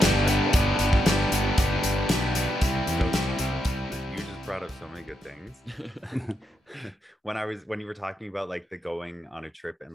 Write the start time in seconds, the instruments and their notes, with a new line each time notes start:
0.02 fingered electric bass G1, distorted electric guitar B3 D4 G4, snare, closed hi-hat
0.28 distorted electric guitar B3 D4 G4, closed hi-hat
0.53 fingered electric bass G1, distorted electric guitar B3 D4 G4, kick, closed hi-hat
0.79 fingered electric bass G1, closed hi-hat
0.93 kick
1.06 fingered electric bass G1, distorted electric guitar B3 D4 G4, snare, closed hi-hat
1.32 fingered electric bass G1, distorted electric guitar B3 D4 G4, closed hi-hat
1.58 fingered electric bass G1, distorted electric guitar B3 D4 G4, kick, closed hi-hat
1.83 fingered electric bass G1, closed hi-hat
2.09 fingered electric bass B1, distorted electric guitar B3 D4 G4, snare, closed hi-hat
2.35 distorted electric guitar B3 D4 G4, closed hi-hat
2.61 fingered electric bass C2, distorted electric guitar G3 C4 E4 G4, kick, closed hi-hat
2.87 fingered electric bass E2, closed hi-hat
3.01 kick
3.13 fingered electric bass C2, distorted electric guitar G3 C4 E4 G4, snare, closed hi-hat
3.39 fingered electric bass C2, distorted electric guitar G3 C4 E4 G4, closed hi-hat
3.65 fingered electric bass C2, distorted electric guitar G3 C4 E4 G4, kick, closed hi-hat
3.92 fingered electric bass C2, closed hi-hat
4.17 fingered electric bass C2, distorted electric guitar G3 C4 E4 G4, snare, closed hi-hat
4.43 distorted electric guitar G3 C4 E4 G4, closed hi-hat
4.69 fingered electric bass C2, distorted electric guitar G3 C4 E4 G4, kick, closed hi-hat
4.95 fingered electric bass C2, closed hi-hat
5.08 kick
5.21 fingered electric bass C2, distorted electric guitar G3 C4 E4 G4, snare, closed hi-hat
5.47 fingered electric bass C2, distorted electric guitar G3 C4 E4 G4, kick, closed hi-hat
5.73 fingered electric bass C2, distorted electric guitar G3 C4 E4 G4, kick, closed hi-hat
5.98 fingered electric bass C2, closed hi-hat
6.25 fingered electric bass C2, distorted electric guitar G3 C4 E4 G4, snare
6.51 distorted electric guitar G3 C4 E4 G4, mid tom
6.65 floor tom